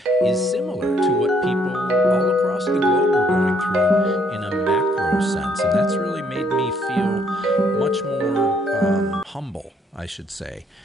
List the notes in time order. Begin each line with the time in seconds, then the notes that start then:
0.06 B4 D#5
0.21 F#3
0.37 B4
0.82 C#4 G#4
0.98 F#4 G#5
1.14 G#4
1.29 F#5 F#6
1.43 F#3
1.75 D#6
1.89 B4 D#5
2.04 F#3
2.21 B4
2.67 C#4 G#4
2.82 F#4 G#5
2.97 G#4
3.13 F#5 F#6
3.29 F#3
3.59 D#6
3.74 C5 D#5
3.90 G3
4.05 A#4
4.51 D#4 A#4
4.67 G4 A#5
4.82 G4
4.97 G5 G6
5.12 G3
5.44 D#6
5.59 C5 D#5
5.74 G3
5.90 A#4
6.36 D#4 A#4
6.50 G4 A#5
6.66 G4
6.82 G5 G6
6.96 G3
7.28 D#6
7.44 B4 C#5
7.58 G3
7.74 A4
8.04 C#5
8.20 C#4 A4
8.35 G4 G5
8.51 G4
8.66 D5 G6
8.82 G3
9.13 D6